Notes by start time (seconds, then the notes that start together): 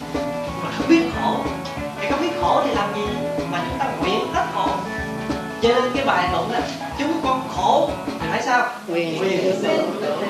Already playing: B1
0.00 E2 D3 E3 G#3 D4 E4 B4 E5 G#5, snare
0.08 snare
0.13 A#1 E2 B2 C#3 E3 G#3 D4 E4 B4 E5 G#5, kick, snare, hi-hat pedal
0.33 E2 B2 E3 G#3 D4 E4 B4 E5 B5, snare
0.46 A1 A2 E3 A3 C#4 E4 C#5 E5 A5, kick, snare
0.58 snare
0.65 A2 E3 A3 C#4 E4 C#5 E5 A5, snare
0.79 B1 A2 E3 F#3 A3 C#4 E4 C#5 E5 A5, kick, snare, hi-hat pedal
0.97 A2 E3 A3 B3 C#4 E4 C#5 E5 A5, snare
1.09 C#2 A2 E3 G3 A3 C#4 E4 C#5 A5, kick, snare
1.22 snare
1.30 A2 G3 A3 C#4 E4 C#5 E5 A5, snare
1.39 snare
1.43 E2 A2 E3 F#3 A3 C#4 E4 C#5 E5 A5, kick, snare, hi-hat pedal
1.63 A2 E3 A3 C#4 E4 C#5 E5 A5, snare
1.75 D2 D3 A3 D4 F#4 D5 F#5 A5, kick, snare
1.93 D3 A3 D4 F#4 D5 F#5 A5, snare
2.07 A2 D3 A3 B3 D4 F#4 F#5 A5, kick, snare, hi-hat pedal
2.25 D3 A3 D4 F#4 D5 F#5 A5
2.29 A3, snare
2.39 G#2 D3 A3 C4 D4 F#4 D5 F#5 G#5, kick, snare
2.51 snare
2.58 D3 A3 C4 D4 F#4 D5 F#5 G#5, snare
2.67 snare
2.73 F#2 D3 A3 B3 C#4 D4 F#4 D5 F#5 B5, kick, snare, hi-hat pedal
2.91 D3 A3 D4 F#4 D5 F#5 A5, snare
3.04 E2 B2 E3 G#3 D4 E4 B4 E5 G#5, kick, snare
3.24 E2 B2 E3 G#3 D4 E4 B4 E5 G#5, snare
3.32 snare
3.36 D2 E2 B2 C#3 E3 G#3 D4 E4 B4 E5 G#5, kick, snare, hi-hat pedal
3.46 C#4
3.55 E2 B2 E3 G#3 D4 E4 B4 E5 F#5, snare
3.68 B1 E2 D3 E3 G#3 D4 E4 B4 E5 G#5, kick, snare
3.88 E2 D3 G#3 D4 E4 B4 E5 G#5, snare
3.92 E3, snare
4.01 G#1 E2 B2 C#3 E3 G#3 D4 E4 F#4 B4 E5 B5, kick, snare, hi-hat pedal
4.20 E2 B2 E3 G#3 D4 E4 B4 E5 G#5, snare
4.32 A1 A2 E3 A3 C#4 E4 C#5 E5 A5, kick, snare
4.52 A2 E3 A3 C#4 E4 C#5 E5 A5, snare
4.59 snare
4.65 B1 A2 E3 F#3 A3 C#4 E4 C#5 E5, kick, snare, hi-hat pedal
4.84 A2 E3 A3 C#4 E4 C#5 E5 G#5, snare
4.97 C#2 A2 E3 G3 A3 C#4 E4 C#5 E5 F#5, kick, snare
5.17 A2 G3 A3 C#4 E4 C#5 E5 A5, snare
5.23 snare
5.29 D2 A2 E3 F#3 A3 C#4 E4 A4 C#5 E5 F#5, kick, snare, hi-hat pedal
5.48 A2 E3 A3 C#4 E4 C#5 E5 A5, snare
5.62 E2 B2 E3 G#3 D4 E4 G#4 B4 E5 G#5, kick, snare
5.81 E3 G#3 D4 E4 B4 E5 G#5, snare
5.94 E2 G#2 C#3 E3 G#3 D4 E4 B4 E5 G#5, kick, snare, hi-hat pedal
6.12 E2 C#3 G#3 D4 E4 B4 E5 G#5, snare
6.17 E3 F#4, snare
6.26 E2 F#2 B2 E3 G#3 D4 E4 B4 E5 G#5, kick, snare
6.46 E3 G#3 D4 E4 B4 E5 F#5 G#5, muted upright bass stroke, snare
6.58 E2 G#2 C#3 E3 G#3 D4 E4 B4 E5 G#5, kick, snare, hi-hat pedal
6.78 E2 C#3 E3 G#3 D4 E4 B4 E5 G#5, snare
6.84 snare
6.91 A2 E3 A3 C#4 E4 C#5 E5 A5, kick, snare
6.95 A5
7.10 A3 C#4 E4 C#5 E5 A5, snare
7.23 A2 B2 E3 F#3 A3 C#4 E4 C#5 E5 A5, kick, snare, hi-hat pedal
7.43 A2 F#3 A3 C#4 E4 C#5 E5 A5, snare
7.49 snare
7.55 A2 C#3 E3 A3 C#4 E4 C#5 E5 A5, kick, snare
7.74 A3 C#4 E4 C#5 E5 G#5, snare
7.87 G#2 A2 E3 F#3 A3 C#4 E4 C#5 E5 B5, kick, snare, hi-hat pedal
8.07 A2 F#3 A3 C#4 E4 C#5 E5 A5, snare
8.18 A1 A2 E3 A3 C#4 E4 A4 C#5 E5 A5, kick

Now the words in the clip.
mà không biết khổ. Thì không biết khổ thì làm gì mà chúng ta nguyện hết khổ? Cho nên cái bài tụng nè chúng con khổ thì phải sao? Nguyện. nguyện.